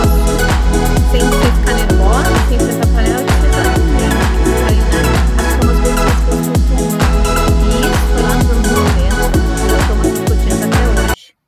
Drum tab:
RD |x---x---x---x---|x---x---x---x---|x---x---x---x---|x---x---x---x---|
HH |x-oxx-oxx-oxxxox|x-oxx-oxx-oxxxox|x-oxx-oxxxoxxxox|x-oxx-oxx-oxxxox|
SH |xx-xxx-xxx-xxx-x|xx-xxx-xxx-xxx-x|xx-xxx-xxx-xxx-x|xx-xxx-xxx-xxx-x|
CP |----x-------x---|----x-------x---|----x-------x---|----x-------x---|
BD |o---o---o---o---|o---o---o---o---|o---o---o---o---|o---o---o---o---|

RD |x---x---x---x---|x---x---x---x---|
HH |x-oxx-oxx-oxxxox|x-oxx-oxx-oxxxox|
SH |xx-xxx-xxx-xxx-x|xx-xxx-xxx-xxx-x|
CP |----x-------x---|----x-------x---|
BD |o---o---o---o---|o---o---o---o---|